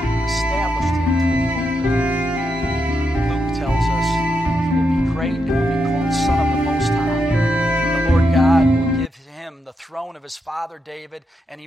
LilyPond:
<<
  \new Staff \with { instrumentName = "Flute" } { \time 7/8 \key a \minor \tempo 4 = 116 a''2. r8 | f''4 g''8 f''4 g''4 | a''2~ a''8 r4 | f''4 g''4 g''4 d''8 |
c''4. e''4. r8 | }
  \new Staff \with { instrumentName = "Harp" } { \time 7/8 \key a \minor e'4 d'8 e'8 c'8 e'8 c'8 | g'4 f'8 f'8 d'8 g'8 e'8 | e'4 d'8 e'8 c'8 e'8 c'8 | g'4 f'8 f'8 d'8 g'8 e'8 |
e'4 d'8 e'8 c'8 e'8 c'8 | }
  \new Staff \with { instrumentName = "Cello" } { \time 7/8 \key a \minor e'4. d'8 e'4. | f'4 e'4. d'4 | e'4. d'8 c'4 a8 | d'2.~ d'8 |
e'4. c'2 | }
  \new Staff \with { instrumentName = "Upright bass" } { \clef bass \time 7/8 \key a \minor a,,4. e,4 a,,4 | a,,4. d,4 a,,4 | a,,4. e,4 a,,4 | a,,4. d,4 a,,4 |
a,,4. e,4 a,,4 | }
>>